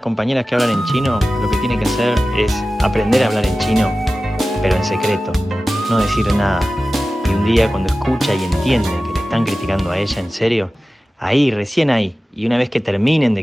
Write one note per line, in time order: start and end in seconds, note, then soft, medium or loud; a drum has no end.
0.52 0.60 F6 medium
0.59 1.21 D#6 loud
0.59 snare medium
0.74 high tom medium
0.90 mid tom medium
1.05 floor tom medium
1.20 1.46 G#1 medium
1.20 1.71 G#3 medium
1.20 1.35 G#3 medium
1.20 1.71 D#4 medium
1.20 1.36 D#4 medium
1.20 1.72 F#4 medium
1.20 1.36 F#4 medium
1.20 1.72 B4 medium
1.20 1.36 B4 medium
1.20 1.81 B5 loud
1.20 kick medium
1.20 closed hi-hat medium
1.37 muted clean electric guitar stroke soft
1.52 1.63 G#3 medium
1.52 1.64 D#4 medium
1.52 1.64 F#4 medium
1.52 1.64 B4 medium
1.52 kick medium
1.52 closed hi-hat medium
1.69 1.94 G#1 medium
1.69 1.80 G#3 soft
1.69 1.80 D#4 medium
1.69 1.80 F#4 soft
1.69 1.80 B4 medium
1.85 2.86 G#3 medium
1.85 2.86 D#4 medium
1.85 2.86 F#4 medium
1.85 2.86 B4 medium
1.85 2.45 B5 loud
1.85 muted clean electric guitar stroke soft
1.85 snare loud
1.85 closed hi-hat medium
1.99 muted clean electric guitar stroke soft
2.15 2.49 B1 medium
2.15 2.30 G#3 medium
2.15 2.30 D#4 medium
2.15 2.30 F#4 medium
2.15 2.30 B4 medium
2.15 kick medium
2.15 closed hi-hat medium
2.31 2.44 G#3 soft
2.31 2.43 D#4 soft
2.31 2.43 F#4 medium
2.31 2.43 B4 medium
2.47 2.73 G#1 medium
2.47 2.62 G#3 medium
2.47 2.62 D#4 medium
2.47 2.62 F#4 medium
2.47 2.62 B4 medium
2.47 3.00 G#5 medium
2.47 kick medium
2.47 closed hi-hat medium
2.64 muted clean electric guitar stroke soft
2.79 3.05 G#1 medium
2.79 muted clean electric guitar stroke soft
2.79 kick medium
2.79 closed hi-hat medium
2.95 3.08 G#3 soft
2.95 3.07 D#4 soft
2.95 3.07 F#4 medium
2.95 3.07 C#5 medium
2.95 3.45 F#5 medium
3.11 3.25 G#2 medium
3.11 3.25 G#3 medium
3.11 3.26 D#4 medium
3.11 3.26 F#4 medium
3.11 3.26 B4 medium
3.11 snare loud
3.11 closed hi-hat medium
3.28 muted clean electric guitar stroke soft
3.28 snare soft
3.43 3.56 G#1 medium
3.43 4.19 G#3 medium
3.43 4.20 C4 medium
3.43 4.20 F#4 medium
3.43 4.20 A4 medium
3.43 4.42 F#5 loud
3.43 muted clean electric guitar stroke soft
3.43 kick medium
3.43 snare soft
3.43 closed hi-hat medium
3.60 3.72 F#1 medium
3.60 3.71 A3 medium
3.60 3.71 D#4 medium
3.60 3.71 F#4 medium
3.60 3.71 C5 medium
3.60 snare soft
3.75 4.00 G#1 medium
3.75 3.89 A3 medium
3.75 3.90 D#4 medium
3.75 3.90 F#4 medium
3.75 3.90 C5 medium
3.75 closed hi-hat medium
3.92 muted clean electric guitar stroke soft
4.06 4.18 A3 medium
4.06 4.18 D#4 medium
4.06 4.19 F#4 medium
4.06 4.19 C5 medium
4.06 kick medium
4.06 closed hi-hat medium
4.23 4.36 G#1 medium
4.23 4.35 A3 soft
4.23 4.35 D#4 medium
4.23 4.34 F#4 medium
4.23 4.34 C5 medium
4.38 5.39 G#3 medium
4.38 5.39 C4 medium
4.38 5.40 F#4 medium
4.38 5.40 A4 medium
4.38 4.75 G#5 medium
4.38 muted clean electric guitar stroke soft
4.38 snare loud
4.38 closed hi-hat medium
4.54 4.67 G#1 medium
4.54 muted clean electric guitar stroke soft
4.70 4.95 G#2 medium
4.70 4.84 A3 medium
4.70 4.85 D#4 medium
4.70 4.85 F#4 medium
4.70 4.85 C5 medium
4.70 5.41 A5 medium
4.70 kick medium
4.70 closed hi-hat medium
4.86 4.98 A3 soft
4.86 4.98 D#4 medium
4.86 4.98 F#4 medium
4.86 4.97 D#5 medium
5.02 5.16 A3 medium
5.02 5.16 D#4 medium
5.02 5.17 F#4 medium
5.02 5.17 D#5 medium
5.02 closed hi-hat medium
5.18 muted clean electric guitar stroke soft
5.34 5.59 F#2 medium
5.34 muted clean electric guitar stroke soft
5.34 kick medium
5.34 closed hi-hat medium
5.51 5.62 A3 soft
5.51 5.62 D#4 soft
5.51 5.62 F#4 medium
5.51 5.61 C5 medium
5.67 5.79 G#2 medium
5.67 6.34 D#6 loud
5.67 muted clean electric guitar stroke soft
5.67 snare loud
5.67 closed hi-hat medium
5.83 muted clean electric guitar stroke soft
5.83 snare soft
5.98 6.10 G#1 medium
5.98 6.12 A3 medium
5.98 6.12 D#4 medium
5.98 6.13 F#4 medium
5.98 6.13 C5 medium
5.98 snare soft
5.98 open hi-hat medium
6.14 6.26 C2 medium
6.14 muted clean electric guitar stroke soft
6.29 6.54 C#2 loud
6.29 6.43 G#3 medium
6.29 6.80 B3 medium
6.29 6.80 D#4 medium
6.29 6.44 D#4 medium
6.29 6.80 F4 medium
6.29 6.44 F4 medium
6.29 6.44 B4 medium
6.29 6.80 C#5 medium
6.29 6.95 B5 medium
6.29 kick loud
6.29 closed hi-hat medium
6.46 muted clean electric guitar stroke soft
6.61 6.72 G#3 medium
6.61 6.72 D#4 medium
6.61 6.73 F4 medium
6.61 6.73 B4 medium
6.61 kick medium
6.61 closed hi-hat medium
6.77 7.02 C#2 medium
6.77 6.89 G#3 soft
6.77 6.88 D#4 soft
6.77 6.88 F4 medium
6.77 6.88 B4 medium
6.92 7.94 B3 medium
6.92 7.94 D#4 medium
6.92 7.94 F4 medium
6.92 7.94 C#5 medium
6.92 7.54 B5 medium
6.92 muted clean electric guitar stroke soft
6.92 snare loud
6.92 closed hi-hat medium
7.08 muted clean electric guitar stroke soft
7.24 7.50 F2 medium
7.24 7.38 G#3 medium
7.24 7.38 D#4 medium
7.24 7.39 F4 medium
7.24 7.39 B4 medium
7.24 kick medium
7.24 closed hi-hat medium
7.40 7.52 G#3 soft
7.40 7.52 D#4 medium
7.40 7.52 F4 medium
7.40 7.51 B4 medium
7.57 7.81 C#2 medium
7.57 7.70 G#3 medium
7.57 7.71 D#4 medium
7.57 7.71 F4 medium
7.57 7.71 B4 medium
7.57 8.26 G#5 medium
7.57 kick medium
7.57 closed hi-hat medium
7.73 muted clean electric guitar stroke soft
7.89 8.13 C#2 medium
7.89 muted clean electric guitar stroke soft
7.89 kick medium
7.89 closed hi-hat medium
8.05 8.16 G#3 medium
8.05 8.16 D#4 medium
8.05 8.16 F4 medium
8.05 8.15 C#5 medium
8.20 8.32 C#3 medium
8.20 8.34 G#3 medium
8.20 8.34 D#4 medium
8.20 8.35 F4 medium
8.20 8.35 B4 medium
8.20 snare loud
8.20 closed hi-hat medium
8.24 8.51 A#5 medium
8.37 muted clean electric guitar stroke soft
8.37 snare soft
8.49 8.64 D#2 medium
8.49 8.58 F3 medium
8.49 9.28 D#4 medium
8.49 9.28 F4 medium
8.49 9.29 C#5 medium
8.49 8.61 B5 medium
8.49 muted clean electric guitar stroke soft
8.49 kick medium
8.49 open hi-hat medium
8.58 9.31 G3 medium
8.58 8.69 A#5 medium
8.68 8.85 C#2 medium
8.68 8.80 G3 soft
8.68 8.80 C#4 medium
8.68 8.80 F4 medium
8.68 8.79 A#4 medium
8.68 8.78 G#5 medium
8.77 8.89 A#5 medium
8.84 9.09 D#2 medium
8.84 8.98 G3 medium
8.84 8.99 C#4 medium
8.84 8.99 F4 medium
8.84 8.99 A#4 medium
8.84 9.48 C#6 medium
8.84 closed hi-hat medium
9.16 9.26 G3 medium
9.16 9.27 C#4 medium
9.16 9.27 F4 medium
9.16 9.27 A#4 medium
9.16 kick medium
9.16 closed hi-hat medium
9.31 9.44 D#3 medium
9.31 9.43 G3 medium
9.31 9.43 C#4 medium
9.31 9.43 F4 medium
9.31 9.42 A#4 medium
9.47 10.48 G3 medium
9.47 10.48 D#4 medium
9.47 10.48 F4 medium
9.47 10.48 C#5 medium
9.47 10.08 C#6 medium
9.47 muted clean electric guitar stroke soft
9.47 snare loud
9.47 closed hi-hat medium
9.63 9.76 D#2 medium
9.63 muted clean electric guitar stroke soft
9.78 10.04 D#3 medium
9.78 9.93 G3 medium
9.78 9.93 C#4 medium
9.78 9.93 F4 medium
9.78 9.94 A#4 medium
9.78 kick medium
9.78 open hi-hat medium
9.94 10.06 G3 soft
9.94 10.06 C#4 medium
9.94 10.06 F4 medium
9.94 10.05 C#5 medium
10.10 10.24 G3 medium
10.10 10.25 C#4 medium
10.10 10.25 F4 medium
10.10 10.25 C#5 medium
10.10 kick medium
10.10 snare medium
10.26 muted clean electric guitar stroke soft
10.42 10.67 A#2 medium
10.42 10.72 G#5 medium
10.42 muted clean electric guitar stroke soft
10.42 high tom medium
10.58 10.70 G3 soft
10.58 10.70 C#4 medium
10.58 10.69 F4 medium
10.58 10.69 A#4 medium
10.74 10.87 D#3 medium
10.74 11.04 G5 medium
10.74 muted clean electric guitar stroke soft
10.74 mid tom medium
10.90 muted clean electric guitar stroke soft
10.90 mid tom medium
11.06 11.19 D#2 medium
11.06 11.20 G3 medium
11.06 11.21 C#4 medium
11.06 11.21 F4 medium
11.06 11.21 A#4 medium
11.06 11.36 F5 medium
11.06 floor tom medium
11.22 11.35 C#2 medium
11.22 muted clean electric guitar stroke soft
11.22 floor tom medium